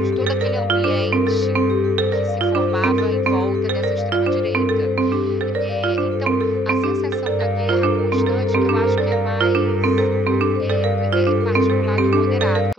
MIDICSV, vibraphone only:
0, 0, Header, 1, 2, 480
1, 0, Start_track
1, 0, Key_signature, -2, "minor"
1, 0, Tempo, 571429
1, 344, Time_signature, 3, 2, 24, 8
1, 10690, End_track
2, 0, Start_track
2, 0, Title_t, "Vibraphone"
2, 0, Program_c, 0, 11
2, 0, Note_on_c, 0, 67, 86
2, 105, Note_on_c, 0, 69, 69
2, 141, Note_off_c, 0, 67, 0
2, 227, Note_on_c, 0, 72, 73
2, 260, Note_off_c, 0, 69, 0
2, 346, Note_on_c, 0, 74, 92
2, 381, Note_off_c, 0, 72, 0
2, 467, Note_on_c, 0, 77, 71
2, 501, Note_off_c, 0, 74, 0
2, 585, Note_on_c, 0, 74, 73
2, 621, Note_off_c, 0, 77, 0
2, 703, Note_on_c, 0, 72, 84
2, 740, Note_off_c, 0, 74, 0
2, 827, Note_on_c, 0, 69, 68
2, 860, Note_off_c, 0, 72, 0
2, 946, Note_on_c, 0, 70, 69
2, 981, Note_off_c, 0, 69, 0
2, 1064, Note_on_c, 0, 69, 87
2, 1101, Note_off_c, 0, 70, 0
2, 1187, Note_on_c, 0, 72, 66
2, 1220, Note_off_c, 0, 69, 0
2, 1305, Note_on_c, 0, 69, 81
2, 1341, Note_off_c, 0, 72, 0
2, 1427, Note_on_c, 0, 67, 91
2, 1460, Note_off_c, 0, 69, 0
2, 1548, Note_on_c, 0, 69, 70
2, 1581, Note_off_c, 0, 67, 0
2, 1669, Note_on_c, 0, 72, 74
2, 1702, Note_off_c, 0, 69, 0
2, 1791, Note_on_c, 0, 74, 89
2, 1822, Note_off_c, 0, 72, 0
2, 1911, Note_on_c, 0, 77, 72
2, 1943, Note_off_c, 0, 74, 0
2, 2028, Note_on_c, 0, 74, 69
2, 2063, Note_off_c, 0, 77, 0
2, 2147, Note_on_c, 0, 72, 90
2, 2181, Note_off_c, 0, 74, 0
2, 2266, Note_on_c, 0, 69, 67
2, 2301, Note_off_c, 0, 72, 0
2, 2387, Note_on_c, 0, 70, 73
2, 2421, Note_off_c, 0, 69, 0
2, 2509, Note_on_c, 0, 69, 89
2, 2541, Note_off_c, 0, 70, 0
2, 2626, Note_on_c, 0, 72, 74
2, 2662, Note_off_c, 0, 69, 0
2, 2743, Note_on_c, 0, 69, 78
2, 2781, Note_off_c, 0, 72, 0
2, 2862, Note_on_c, 0, 67, 82
2, 2900, Note_off_c, 0, 69, 0
2, 2979, Note_on_c, 0, 69, 75
2, 3019, Note_off_c, 0, 67, 0
2, 3096, Note_on_c, 0, 72, 73
2, 3138, Note_off_c, 0, 69, 0
2, 3217, Note_on_c, 0, 74, 84
2, 3257, Note_off_c, 0, 72, 0
2, 3341, Note_on_c, 0, 77, 65
2, 3377, Note_off_c, 0, 74, 0
2, 3462, Note_on_c, 0, 74, 72
2, 3499, Note_off_c, 0, 77, 0
2, 3581, Note_on_c, 0, 72, 86
2, 3619, Note_off_c, 0, 74, 0
2, 3701, Note_on_c, 0, 69, 64
2, 3739, Note_off_c, 0, 72, 0
2, 3819, Note_on_c, 0, 70, 66
2, 3859, Note_off_c, 0, 69, 0
2, 3937, Note_on_c, 0, 69, 87
2, 3978, Note_off_c, 0, 70, 0
2, 4059, Note_on_c, 0, 72, 66
2, 4098, Note_off_c, 0, 69, 0
2, 4178, Note_on_c, 0, 69, 68
2, 4218, Note_off_c, 0, 72, 0
2, 4299, Note_on_c, 0, 67, 76
2, 4338, Note_off_c, 0, 69, 0
2, 4420, Note_on_c, 0, 69, 64
2, 4458, Note_off_c, 0, 67, 0
2, 4540, Note_on_c, 0, 72, 62
2, 4579, Note_off_c, 0, 69, 0
2, 4660, Note_on_c, 0, 74, 74
2, 4699, Note_off_c, 0, 72, 0
2, 4780, Note_on_c, 0, 77, 62
2, 4819, Note_off_c, 0, 74, 0
2, 4895, Note_on_c, 0, 74, 62
2, 4939, Note_off_c, 0, 77, 0
2, 5015, Note_on_c, 0, 72, 76
2, 5057, Note_off_c, 0, 74, 0
2, 5136, Note_on_c, 0, 69, 57
2, 5177, Note_off_c, 0, 72, 0
2, 5257, Note_on_c, 0, 70, 60
2, 5297, Note_off_c, 0, 69, 0
2, 5378, Note_on_c, 0, 69, 76
2, 5418, Note_off_c, 0, 70, 0
2, 5497, Note_on_c, 0, 72, 59
2, 5538, Note_off_c, 0, 69, 0
2, 5620, Note_on_c, 0, 69, 65
2, 5658, Note_off_c, 0, 72, 0
2, 5739, Note_on_c, 0, 67, 81
2, 5778, Note_off_c, 0, 69, 0
2, 5861, Note_on_c, 0, 69, 58
2, 5898, Note_off_c, 0, 67, 0
2, 5985, Note_on_c, 0, 72, 64
2, 6019, Note_off_c, 0, 69, 0
2, 6105, Note_on_c, 0, 74, 83
2, 6140, Note_off_c, 0, 72, 0
2, 6228, Note_on_c, 0, 77, 69
2, 6261, Note_off_c, 0, 74, 0
2, 6348, Note_on_c, 0, 74, 64
2, 6381, Note_off_c, 0, 77, 0
2, 6468, Note_on_c, 0, 72, 89
2, 6501, Note_off_c, 0, 74, 0
2, 6587, Note_on_c, 0, 69, 65
2, 6622, Note_off_c, 0, 72, 0
2, 6709, Note_on_c, 0, 70, 65
2, 6741, Note_off_c, 0, 69, 0
2, 6828, Note_on_c, 0, 69, 85
2, 6862, Note_off_c, 0, 70, 0
2, 6948, Note_on_c, 0, 72, 69
2, 6981, Note_off_c, 0, 69, 0
2, 7069, Note_on_c, 0, 69, 77
2, 7101, Note_off_c, 0, 72, 0
2, 7189, Note_on_c, 0, 67, 84
2, 7222, Note_off_c, 0, 69, 0
2, 7306, Note_on_c, 0, 69, 68
2, 7342, Note_off_c, 0, 67, 0
2, 7423, Note_on_c, 0, 72, 71
2, 7461, Note_off_c, 0, 69, 0
2, 7543, Note_on_c, 0, 74, 80
2, 7580, Note_off_c, 0, 72, 0
2, 7662, Note_on_c, 0, 77, 65
2, 7700, Note_off_c, 0, 74, 0
2, 7780, Note_on_c, 0, 74, 61
2, 7819, Note_off_c, 0, 77, 0
2, 7898, Note_on_c, 0, 72, 80
2, 7939, Note_off_c, 0, 74, 0
2, 8022, Note_on_c, 0, 69, 64
2, 8058, Note_off_c, 0, 72, 0
2, 8140, Note_on_c, 0, 70, 67
2, 8179, Note_off_c, 0, 69, 0
2, 8262, Note_on_c, 0, 69, 84
2, 8299, Note_off_c, 0, 70, 0
2, 8379, Note_on_c, 0, 72, 72
2, 8419, Note_off_c, 0, 69, 0
2, 8502, Note_on_c, 0, 69, 73
2, 8538, Note_off_c, 0, 72, 0
2, 8620, Note_on_c, 0, 67, 83
2, 8659, Note_off_c, 0, 69, 0
2, 8744, Note_on_c, 0, 69, 71
2, 8778, Note_off_c, 0, 67, 0
2, 8864, Note_on_c, 0, 72, 71
2, 8900, Note_off_c, 0, 69, 0
2, 8985, Note_on_c, 0, 74, 87
2, 9020, Note_off_c, 0, 72, 0
2, 9102, Note_on_c, 0, 77, 72
2, 9140, Note_off_c, 0, 74, 0
2, 9222, Note_on_c, 0, 74, 74
2, 9259, Note_off_c, 0, 77, 0
2, 9345, Note_on_c, 0, 72, 90
2, 9380, Note_off_c, 0, 74, 0
2, 9460, Note_on_c, 0, 69, 67
2, 9500, Note_off_c, 0, 72, 0
2, 9582, Note_on_c, 0, 70, 72
2, 9619, Note_off_c, 0, 69, 0
2, 9699, Note_on_c, 0, 69, 93
2, 9739, Note_off_c, 0, 70, 0
2, 9825, Note_on_c, 0, 72, 76
2, 9858, Note_off_c, 0, 69, 0
2, 9944, Note_on_c, 0, 69, 78
2, 9980, Note_off_c, 0, 72, 0
2, 10061, Note_on_c, 0, 67, 95
2, 10100, Note_off_c, 0, 69, 0
2, 10182, Note_on_c, 0, 69, 80
2, 10219, Note_off_c, 0, 67, 0
2, 10303, Note_on_c, 0, 72, 80
2, 10339, Note_off_c, 0, 69, 0
2, 10422, Note_on_c, 0, 74, 87
2, 10460, Note_off_c, 0, 72, 0
2, 10546, Note_on_c, 0, 77, 74
2, 10579, Note_off_c, 0, 74, 0
2, 10690, Note_off_c, 0, 77, 0
2, 10690, End_track
0, 0, End_of_file